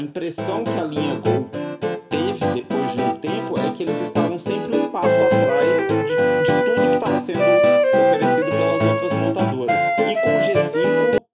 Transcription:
0.38 steel-string acoustic guitar A2 E3 G3 C4 E4 A4
0.66 steel-string acoustic guitar A2 E3 G3 C4 E4 A4
0.96 steel-string acoustic guitar A2 E3 G3 C4 E4 A4
1.25 steel-string acoustic guitar A2 E3 G3 C4 E4 A4
1.53 steel-string acoustic guitar D3 F3 C4 D4 A4
1.81 steel-string acoustic guitar D3 F3 C4 D4 A4
2.11 steel-string acoustic guitar G2 D3 F3 B3 D4 G4
2.41 steel-string acoustic guitar G2 D3 F3 B3 D4 G4
2.70 steel-string acoustic guitar C3 G3 B3 E4 G4
2.97 steel-string acoustic guitar C3 G3 B3 E4 G4
3.26 steel-string acoustic guitar C3 G3 B3 E4 G4
3.55 steel-string acoustic guitar C3 G3 B3 E4 G4
3.87 steel-string acoustic guitar B2 F3 A3 D4 A4
4.15 steel-string acoustic guitar B2 F3 A3 D4 A4
4.46 steel-string acoustic guitar E3 B3 D4 G#4
4.72 steel-string acoustic guitar E3 B3 D4 G#4
5.02 steel-string acoustic guitar A2 E3 G3 C4 E4 A4, recorder C5 C#5
5.31 steel-string acoustic guitar A2 E3 G3 C4 E4 A4
5.50 recorder B4
5.59 steel-string acoustic guitar A2 E3 G3 C4 E4 A4
5.79 recorder G4
5.89 steel-string acoustic guitar A2 E3 G3 C4 E4 A4, recorder A#4
5.94 recorder A4
6.10 recorder B4
6.17 steel-string acoustic guitar G2 D3 F3 B3 D4 G4
6.48 steel-string acoustic guitar G2 D3 F3 B3 D4 G4
6.76 steel-string acoustic guitar G2 D3 F3 B3 D4 G4
7.05 steel-string acoustic guitar G2 D3 F3 B3 D4 G4
7.34 steel-string acoustic guitar C3 G3 B3 E4 G4
7.39 recorder D5
7.63 steel-string acoustic guitar C3 G3 B3 E4 G4
7.84 recorder C5
7.93 steel-string acoustic guitar C3 G3 B3 E4 G4
8.14 recorder A4
8.21 steel-string acoustic guitar C3 G3 B3 E4 G4, recorder B4
8.42 recorder C#5
8.50 steel-string acoustic guitar A2 E3 G3 C#4 E4 A4
8.80 steel-string acoustic guitar A2 E3 G3 C#4 E4 A4
9.10 steel-string acoustic guitar A2 E3 G3 C#4 E4 A4
9.38 steel-string acoustic guitar A2 E3 G3 C#4 E4 A4
9.68 steel-string acoustic guitar D3 F3 C4 D4 A4, recorder F5
9.97 steel-string acoustic guitar D3 F3 C4 D4 A4
10.15 recorder E5
10.26 steel-string acoustic guitar D3 F3 C4 D4 A4
10.54 steel-string acoustic guitar D3 F3 C4 D4 A4, recorder D5
10.73 recorder B4
10.84 steel-string acoustic guitar E3 B3 D4 G#4
11.13 steel-string acoustic guitar E3 B3 D4 G#4

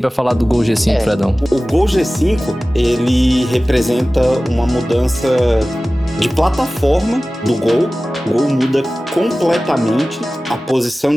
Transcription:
0.29 supersaw synth B2 E3 B3 G#4 D#5, felt piano E3 G#3 B3 D#4, kick, closed hi-hat
0.54 open hi-hat
0.65 closed hi-hat
0.77 kick, closed hi-hat
1.00 open hi-hat
1.11 closed hi-hat
1.23 kick, closed hi-hat
1.46 open hi-hat
1.57 closed hi-hat
1.69 kick, closed hi-hat
1.80 closed hi-hat
1.91 felt piano E3 G#3 B3 D#4, open hi-hat
2.04 closed hi-hat
2.14 felt piano E3 G#3 B3 D#4, kick, closed hi-hat
2.38 open hi-hat
2.50 closed hi-hat
2.61 kick, closed hi-hat
2.84 open hi-hat
2.96 closed hi-hat
3.07 kick, closed hi-hat
3.30 open hi-hat
3.42 closed hi-hat
3.54 kick, closed hi-hat
3.65 closed hi-hat
3.76 felt piano E3 G#3 B3 D#4, open hi-hat
3.88 closed hi-hat
3.99 felt piano E3 G#3 E4, supersaw synth E3 C#4 E5, kick, closed hi-hat
4.23 open hi-hat
4.34 closed hi-hat
4.46 kick, closed hi-hat
4.69 open hi-hat
4.81 closed hi-hat
4.92 kick, closed hi-hat
5.15 open hi-hat
5.27 closed hi-hat
5.38 kick, closed hi-hat
5.50 closed hi-hat
5.61 felt piano E3 G#3 C#4 E4, open hi-hat
5.73 closed hi-hat
5.83 felt piano E3 G#3 C#4 E4, kick, closed hi-hat
6.08 open hi-hat
6.19 closed hi-hat
6.31 kick, closed hi-hat
6.54 open hi-hat
6.65 closed hi-hat
6.77 kick, closed hi-hat, swell
7.00 open hi-hat
7.11 closed hi-hat
7.23 closed hi-hat
7.34 closed hi-hat
7.45 felt piano E3 G#3 C#4 E4, open hi-hat
7.57 closed hi-hat
7.68 detuned saw bass B1, felt piano E3 G#3 B3, supersaw synth B3 D#4 E4 G#4 D#5 B5 D#6, grand piano D#5, clap, closed hi-hat
7.81 closed hi-hat
7.92 open hi-hat
8.04 detuned saw bass B1, supersaw synth B3 D#4 E4 G#4 C#5, grand piano C#5, closed hi-hat
8.15 clap, closed hi-hat
8.27 closed hi-hat
8.38 detuned saw bass B1, supersaw synth B3 D#4 E4 G#4 D#5, grand piano D#5, open hi-hat
8.50 closed hi-hat
8.61 clap, closed hi-hat
8.84 detuned saw bass B1, supersaw synth B3 D#4 E4 G#4 E5, grand piano G#5, open hi-hat
8.96 closed hi-hat
9.08 clap, closed hi-hat
9.19 detuned saw bass B1, supersaw synth B3 D#4 E4 G#4 D#5, grand piano D#5
9.30 felt piano E3 G#3 B3 D#4, open hi-hat
9.42 closed hi-hat
9.52 detuned saw bass B1, felt piano E3 G#3 B3, supersaw synth B3 D#4 E4 G#4 D#5 C#6, grand piano D#5, clap, closed hi-hat
9.65 closed hi-hat
9.77 open hi-hat
9.88 detuned saw bass B1, supersaw synth B3 D#4 E4 G#4 C#5, grand piano C#5, closed hi-hat
10.00 clap, closed hi-hat
10.11 closed hi-hat
10.23 detuned saw bass B1, supersaw synth B3 D#4 E4 G#4 D#5, grand piano D#5, open hi-hat
10.34 closed hi-hat
10.46 clap, closed hi-hat

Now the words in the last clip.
pra falar do Gol G5, É. Fredão? O Gol G5, ele representa uma mudança de plataforma do Gol. Gol muda completamente. A posição